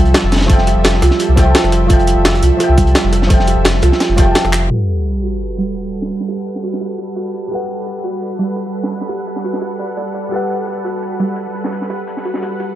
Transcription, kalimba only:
Already playing: G3
0.67 G4
1.02 F4
1.20 G4
1.38 G4
1.55 F4
1.90 G4
2.42 F4
2.78 G3
3.48 G4
3.83 F4
4.00 G4
4.18 G4
4.35 G5
4.53 G4
4.71 G4
5.23 F#4
5.58 G3
6.28 G4
6.64 F#4
6.81 G4
6.99 G4
7.16 F#4
7.51 G4
8.04 F#4
8.39 G3
9.09 G4
9.44 F#4
9.62 G4
9.79 D5
9.97 D5
10.15 D5
10.32 G4
10.85 F#4
11.20 G3
11.90 G4
12.25 F#4
12.43 G4
12.60 G4

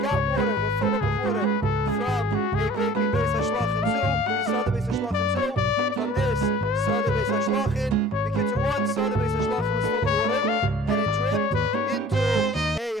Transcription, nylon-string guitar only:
0.35 G#3 C#4 F4 G#4
0.81 G#3 C#4 F4 G#4
1.23 G#3 C#4 F4 G#4
1.41 G#3 C#4 F4 G#4
1.86 G#3 C#4 F4 G#4
2.31 G#3 C#4 F4 G#4
2.75 G#3 C#4 F4 G#4
2.95 G#3 C#4 F4 G#4
3.39 A3 D4 F#4 A4
3.85 A3 D4 F#4 A4
4.27 A3 D4 F#4 A4
4.47 A3 D4 F#4 A4
4.91 B3 D4 F#4 B4
5.35 B3 D4 F#4 B4
5.77 B3 D4 F#4 B4
5.96 B3 D4 F#4 B4
6.40 G#3 C#4 F4 G#4
6.86 G#3 C#4 F4 G#4
7.27 G#3 C#4 F4 G#4
7.46 G#3 C#4 F4 G#4
7.91 G#3 C#4 F4 G#4
8.34 G#3 C#4 F4 G#4
8.77 G#3 C#4 F4 G#4
8.96 G#3 C#4 F4 G#4
9.39 A3 D4 F#4 A4
9.82 A3 D4 F#4 A4
10.25 A3 D4 F#4 A4
10.43 A3 D4 F#4 A4
10.87 G#3 C#4 F4 G#4
11.31 G#3 C#4 F4 G#4
11.73 A#3 C#4 D#4 G4
11.92 A#3 C#4 D#4 G4
12.34 G#3 C4 D#4 G#4

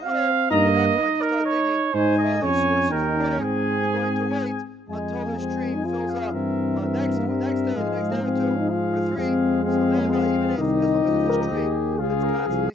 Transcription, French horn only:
0.50 D#4
1.95 D#4
2.42 C#4
2.90 D#4
3.16 C#4
3.41 C4
4.89 G#3
5.26 A#3
5.37 C4
5.74 D#4
5.85 F4
6.33 C4
6.80 C4
7.17 A#3
7.28 C4
7.75 G#3
8.11 A#3
8.22 C4
8.58 D#4
8.70 F4
9.17 C4
9.64 C4
10.00 A#3
10.10 C4
10.58 D#4
11.29 A#4
11.52 G#4
11.99 G#4

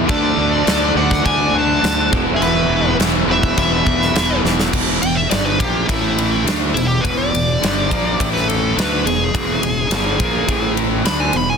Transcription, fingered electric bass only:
0.09 D2
0.37 D2
0.67 D2
0.95 D2
1.25 D2
1.53 D2
1.83 D2
2.12 E1
2.40 E1
2.70 E1
2.99 E1
3.28 E1
3.58 E1
3.86 E1
4.14 E1
4.44 E1
4.74 E1
5.03 E1
5.32 G1
5.60 A#1
5.88 A1
6.45 D2
6.74 E1
7.04 E1
7.34 E1
7.63 G1
7.92 A#1
8.20 A1
8.77 D2
9.05 E1
9.35 E1
9.62 E1
9.90 G1
10.20 A#1
10.48 A1
11.04 D2
11.33 E1

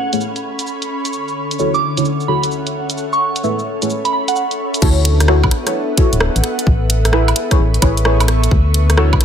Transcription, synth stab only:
0.13 A3 E4 G#4 B4 C#5
1.59 D3 E4 F#4 A4 C#5
1.97 D3 E4 F#4 A4 C#5
2.28 D3 E4 F#4 A4 C#5
3.44 A3 E4 G#4 B4 E5
3.82 A3 E4 G#4 B4 C#5
4.82 E4 F#4 A4 C#5
5.28 E4 F#4 A4 C#5
5.67 E4 F#4 A4 C#5
5.97 E4 F#4 A4 C#5
7.13 E4 G#4 B4 E5
7.51 E4 G#4 B4 C#5
7.82 E4 G#4 B4 C#5
8.05 E4 G#4 B4 C#5
8.97 E4 F#4 A4 C#5

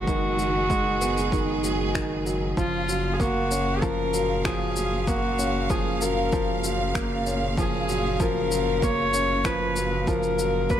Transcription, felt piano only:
Already playing: D#3 F#3 G#3 B3
0.08 D#3
0.39 F#3
0.70 G#3
1.01 B3
1.33 D#3
1.64 F#3
1.95 D#3
2.26 F#3
2.57 F3
2.89 F#3
3.20 A#3
3.51 C#4
3.83 F3
4.14 F#3
4.45 F3
4.77 F#3
5.08 A#3
5.39 C#4
5.70 F3
6.02 F#3
6.33 F3
6.64 F#3
6.95 A#3
7.27 C#4
7.58 F3
7.89 F#3
8.20 F3
8.51 F#3
8.83 A#3
9.14 C#4
9.45 F3
9.76 F#3
10.08 F3
10.39 F#3
10.70 A#3

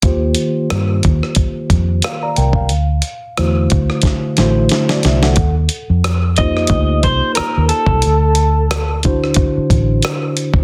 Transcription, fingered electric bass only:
0.04 D#2
0.71 G2
1.06 D#2
1.71 F2
2.38 C2
2.71 D2
3.39 E2
3.73 D2
4.39 A1
5.05 C2
5.38 D#2
5.90 F2
6.71 D2
7.04 C2
7.39 muted fingered electric bass stroke
7.57 D#2
7.88 C2
8.06 D2
9.57 muted fingered electric bass stroke
9.71 A1

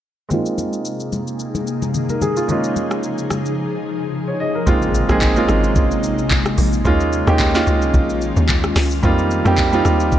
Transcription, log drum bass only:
4.67 A#1
5.09 A#1
5.49 G#1
6.04 A#1
6.58 A#1
6.85 D#2
7.27 D#2
7.67 C#2
7.94 A#1
8.37 D#2
8.76 C#2
9.03 F2
9.46 F2
9.85 D#2

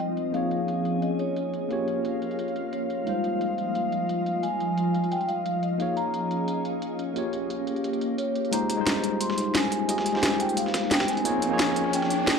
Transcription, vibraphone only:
0.00 D#5
0.34 F5
1.02 D#5
1.19 C#5
2.73 C#5
3.07 F5
3.75 F5
4.43 G#5
5.11 G5
5.28 F5
5.46 F5
5.63 D#5
5.80 F5
5.97 A#5
8.18 C#5
8.52 A#5
9.20 C6
9.55 G#5
9.89 G#5
10.40 G5
10.57 F5
10.91 G5
11.08 G#5
11.94 G5

